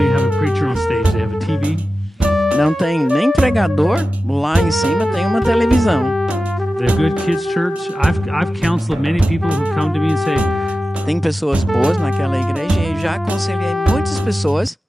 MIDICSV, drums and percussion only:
0, 0, Header, 1, 4, 480
1, 0, Start_track
1, 0, Tempo, 583090
1, 1818, Time_signature, 4, 2, 24, 8
1, 12080, End_track
2, 0, Start_track
2, 0, Title_t, "Darbuka"
2, 145, Note_on_c, 9, 63, 61
2, 227, Note_off_c, 9, 63, 0
2, 858, Note_on_c, 9, 64, 96
2, 941, Note_off_c, 9, 64, 0
2, 1340, Note_on_c, 9, 63, 66
2, 1422, Note_off_c, 9, 63, 0
2, 1451, Note_on_c, 9, 62, 30
2, 1533, Note_off_c, 9, 62, 0
2, 1823, Note_on_c, 9, 64, 104
2, 1905, Note_off_c, 9, 64, 0
2, 2069, Note_on_c, 9, 63, 70
2, 2151, Note_off_c, 9, 63, 0
2, 2781, Note_on_c, 9, 64, 94
2, 2863, Note_off_c, 9, 64, 0
2, 3256, Note_on_c, 9, 63, 66
2, 3339, Note_off_c, 9, 63, 0
2, 3389, Note_on_c, 9, 62, 30
2, 3472, Note_off_c, 9, 62, 0
2, 3750, Note_on_c, 9, 64, 92
2, 3833, Note_off_c, 9, 64, 0
2, 3983, Note_on_c, 9, 63, 64
2, 4065, Note_off_c, 9, 63, 0
2, 4710, Note_on_c, 9, 64, 90
2, 4792, Note_off_c, 9, 64, 0
2, 5179, Note_on_c, 9, 63, 68
2, 5262, Note_off_c, 9, 63, 0
2, 5305, Note_on_c, 9, 62, 27
2, 5387, Note_off_c, 9, 62, 0
2, 5651, Note_on_c, 9, 64, 93
2, 5733, Note_off_c, 9, 64, 0
2, 5901, Note_on_c, 9, 63, 67
2, 5984, Note_off_c, 9, 63, 0
2, 6137, Note_on_c, 9, 62, 28
2, 6219, Note_off_c, 9, 62, 0
2, 6374, Note_on_c, 9, 62, 27
2, 6456, Note_off_c, 9, 62, 0
2, 6607, Note_on_c, 9, 64, 86
2, 6690, Note_off_c, 9, 64, 0
2, 7095, Note_on_c, 9, 63, 51
2, 7178, Note_off_c, 9, 63, 0
2, 7218, Note_on_c, 9, 62, 69
2, 7300, Note_off_c, 9, 62, 0
2, 7340, Note_on_c, 9, 63, 85
2, 7423, Note_off_c, 9, 63, 0
2, 7454, Note_on_c, 9, 62, 91
2, 7536, Note_off_c, 9, 62, 0
2, 7583, Note_on_c, 9, 64, 95
2, 7665, Note_off_c, 9, 64, 0
2, 7813, Note_on_c, 9, 63, 62
2, 7895, Note_off_c, 9, 63, 0
2, 8310, Note_on_c, 9, 62, 28
2, 8392, Note_off_c, 9, 62, 0
2, 8538, Note_on_c, 9, 64, 88
2, 8621, Note_off_c, 9, 64, 0
2, 9020, Note_on_c, 9, 63, 65
2, 9103, Note_off_c, 9, 63, 0
2, 9498, Note_on_c, 9, 64, 87
2, 9580, Note_off_c, 9, 64, 0
2, 9741, Note_on_c, 9, 63, 58
2, 9824, Note_off_c, 9, 63, 0
2, 10221, Note_on_c, 9, 62, 26
2, 10303, Note_off_c, 9, 62, 0
2, 10453, Note_on_c, 9, 64, 98
2, 10535, Note_off_c, 9, 64, 0
2, 10936, Note_on_c, 9, 63, 68
2, 11019, Note_off_c, 9, 63, 0
2, 11409, Note_on_c, 9, 64, 111
2, 11491, Note_off_c, 9, 64, 0
2, 11651, Note_on_c, 9, 63, 60
2, 11734, Note_off_c, 9, 63, 0
2, 12080, End_track
3, 0, Start_track
3, 0, Title_t, "Frame drum"
3, 136, Note_on_c, 9, 64, 58
3, 219, Note_off_c, 9, 64, 0
3, 863, Note_on_c, 9, 64, 88
3, 945, Note_off_c, 9, 64, 0
3, 1341, Note_on_c, 9, 64, 68
3, 1423, Note_off_c, 9, 64, 0
3, 1812, Note_on_c, 9, 64, 82
3, 1895, Note_off_c, 9, 64, 0
3, 2064, Note_on_c, 9, 64, 70
3, 2146, Note_off_c, 9, 64, 0
3, 2784, Note_on_c, 9, 64, 91
3, 2866, Note_off_c, 9, 64, 0
3, 3257, Note_on_c, 9, 64, 74
3, 3339, Note_off_c, 9, 64, 0
3, 3744, Note_on_c, 9, 64, 93
3, 3827, Note_off_c, 9, 64, 0
3, 3974, Note_on_c, 9, 64, 71
3, 4056, Note_off_c, 9, 64, 0
3, 4698, Note_on_c, 9, 64, 99
3, 4781, Note_off_c, 9, 64, 0
3, 5174, Note_on_c, 9, 64, 78
3, 5256, Note_off_c, 9, 64, 0
3, 5658, Note_on_c, 9, 64, 96
3, 5740, Note_off_c, 9, 64, 0
3, 5899, Note_on_c, 9, 64, 71
3, 5981, Note_off_c, 9, 64, 0
3, 6608, Note_on_c, 9, 64, 89
3, 6690, Note_off_c, 9, 64, 0
3, 7095, Note_on_c, 9, 64, 66
3, 7178, Note_off_c, 9, 64, 0
3, 7569, Note_on_c, 9, 64, 82
3, 7651, Note_off_c, 9, 64, 0
3, 7811, Note_on_c, 9, 64, 55
3, 7894, Note_off_c, 9, 64, 0
3, 8528, Note_on_c, 9, 64, 93
3, 8610, Note_off_c, 9, 64, 0
3, 9011, Note_on_c, 9, 64, 61
3, 9093, Note_off_c, 9, 64, 0
3, 9495, Note_on_c, 9, 64, 93
3, 9577, Note_off_c, 9, 64, 0
3, 9733, Note_on_c, 9, 64, 66
3, 9815, Note_off_c, 9, 64, 0
3, 10449, Note_on_c, 9, 64, 91
3, 10532, Note_off_c, 9, 64, 0
3, 10927, Note_on_c, 9, 64, 70
3, 11009, Note_off_c, 9, 64, 0
3, 11414, Note_on_c, 9, 64, 93
3, 11496, Note_off_c, 9, 64, 0
3, 11656, Note_on_c, 9, 64, 68
3, 11739, Note_off_c, 9, 64, 0
3, 12080, End_track
4, 0, Start_track
4, 0, Title_t, "Riq"
4, 149, Note_on_c, 9, 54, 41
4, 231, Note_off_c, 9, 54, 0
4, 264, Note_on_c, 9, 54, 19
4, 346, Note_off_c, 9, 54, 0
4, 384, Note_on_c, 9, 54, 18
4, 466, Note_off_c, 9, 54, 0
4, 624, Note_on_c, 9, 54, 21
4, 706, Note_off_c, 9, 54, 0
4, 868, Note_on_c, 9, 54, 55
4, 950, Note_off_c, 9, 54, 0
4, 1352, Note_on_c, 9, 54, 45
4, 1434, Note_off_c, 9, 54, 0
4, 1465, Note_on_c, 9, 54, 19
4, 1547, Note_off_c, 9, 54, 0
4, 1829, Note_on_c, 9, 54, 67
4, 1912, Note_off_c, 9, 54, 0
4, 2069, Note_on_c, 9, 54, 48
4, 2152, Note_off_c, 9, 54, 0
4, 2189, Note_on_c, 9, 54, 21
4, 2271, Note_off_c, 9, 54, 0
4, 2302, Note_on_c, 9, 54, 20
4, 2384, Note_off_c, 9, 54, 0
4, 2547, Note_on_c, 9, 54, 22
4, 2629, Note_off_c, 9, 54, 0
4, 2785, Note_on_c, 9, 54, 55
4, 2867, Note_off_c, 9, 54, 0
4, 3270, Note_on_c, 9, 54, 46
4, 3353, Note_off_c, 9, 54, 0
4, 3399, Note_on_c, 9, 54, 20
4, 3482, Note_off_c, 9, 54, 0
4, 3748, Note_on_c, 9, 54, 59
4, 3830, Note_off_c, 9, 54, 0
4, 3985, Note_on_c, 9, 54, 45
4, 4068, Note_off_c, 9, 54, 0
4, 4115, Note_on_c, 9, 54, 20
4, 4197, Note_off_c, 9, 54, 0
4, 4230, Note_on_c, 9, 54, 18
4, 4312, Note_off_c, 9, 54, 0
4, 4480, Note_on_c, 9, 54, 22
4, 4562, Note_off_c, 9, 54, 0
4, 4715, Note_on_c, 9, 54, 53
4, 4798, Note_off_c, 9, 54, 0
4, 5190, Note_on_c, 9, 54, 51
4, 5272, Note_off_c, 9, 54, 0
4, 5314, Note_on_c, 9, 54, 20
4, 5396, Note_off_c, 9, 54, 0
4, 5669, Note_on_c, 9, 54, 67
4, 5751, Note_off_c, 9, 54, 0
4, 5911, Note_on_c, 9, 54, 47
4, 5993, Note_off_c, 9, 54, 0
4, 6026, Note_on_c, 9, 54, 19
4, 6109, Note_off_c, 9, 54, 0
4, 6385, Note_on_c, 9, 54, 19
4, 6468, Note_off_c, 9, 54, 0
4, 6495, Note_on_c, 9, 54, 20
4, 6577, Note_off_c, 9, 54, 0
4, 6614, Note_on_c, 9, 54, 62
4, 6696, Note_off_c, 9, 54, 0
4, 7103, Note_on_c, 9, 54, 45
4, 7186, Note_off_c, 9, 54, 0
4, 7231, Note_on_c, 9, 54, 18
4, 7313, Note_off_c, 9, 54, 0
4, 7593, Note_on_c, 9, 54, 60
4, 7675, Note_off_c, 9, 54, 0
4, 7829, Note_on_c, 9, 54, 45
4, 7912, Note_off_c, 9, 54, 0
4, 7947, Note_on_c, 9, 54, 18
4, 8029, Note_off_c, 9, 54, 0
4, 8073, Note_on_c, 9, 54, 17
4, 8156, Note_off_c, 9, 54, 0
4, 8307, Note_on_c, 9, 54, 18
4, 8390, Note_off_c, 9, 54, 0
4, 8439, Note_on_c, 9, 54, 16
4, 8522, Note_off_c, 9, 54, 0
4, 8544, Note_on_c, 9, 54, 50
4, 8626, Note_off_c, 9, 54, 0
4, 8794, Note_on_c, 9, 54, 19
4, 8877, Note_off_c, 9, 54, 0
4, 9024, Note_on_c, 9, 54, 46
4, 9106, Note_off_c, 9, 54, 0
4, 9505, Note_on_c, 9, 54, 57
4, 9588, Note_off_c, 9, 54, 0
4, 9745, Note_on_c, 9, 54, 50
4, 9828, Note_off_c, 9, 54, 0
4, 9859, Note_on_c, 9, 54, 19
4, 9941, Note_off_c, 9, 54, 0
4, 9981, Note_on_c, 9, 54, 17
4, 10063, Note_off_c, 9, 54, 0
4, 10223, Note_on_c, 9, 54, 19
4, 10305, Note_off_c, 9, 54, 0
4, 10338, Note_on_c, 9, 54, 20
4, 10420, Note_off_c, 9, 54, 0
4, 10451, Note_on_c, 9, 54, 56
4, 10533, Note_off_c, 9, 54, 0
4, 10704, Note_on_c, 9, 54, 21
4, 10786, Note_off_c, 9, 54, 0
4, 10944, Note_on_c, 9, 54, 50
4, 11026, Note_off_c, 9, 54, 0
4, 11428, Note_on_c, 9, 54, 62
4, 11510, Note_off_c, 9, 54, 0
4, 11667, Note_on_c, 9, 54, 44
4, 11749, Note_off_c, 9, 54, 0
4, 11790, Note_on_c, 9, 54, 19
4, 11872, Note_off_c, 9, 54, 0
4, 11917, Note_on_c, 9, 54, 20
4, 12000, Note_off_c, 9, 54, 0
4, 12080, End_track
0, 0, End_of_file